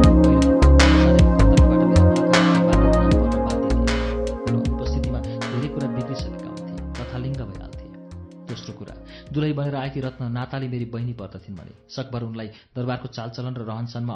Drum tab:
HH |xxxxx-xxx-xxxxxx|xxxxx-xxx-xxxxxx|xxxxx-xxx-xxxxxx|xxxxx-xxxxxxxxxx|
CP |----x-------x---|----x-------x---|----x-------x---|----x----x--x---|
BD |o-----o-o-------|o-------o-o-----|o-----o-o-------|o-----o-o-o-----|